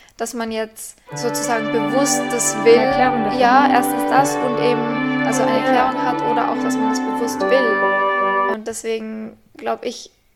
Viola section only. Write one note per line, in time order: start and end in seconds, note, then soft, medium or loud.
1.12 1.87 D4 soft
1.90 2.28 B3 soft
2.30 2.67 E4 soft
2.68 3.42 D4 soft
3.43 3.78 C4 soft
3.79 4.15 B3 soft
4.17 4.91 D4 soft
4.93 5.72 C4 soft
5.72 6.13 E4 soft
6.12 6.54 D4 soft
6.54 7.18 C4 soft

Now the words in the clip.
dass man jetzt sozusagen bewusst das will. Eine Erklärung dafür ja, hat. erstens das und eben also eine ja. Erklärung hat oder auch, dass man es bewusst will. Und deswegen glaube ich,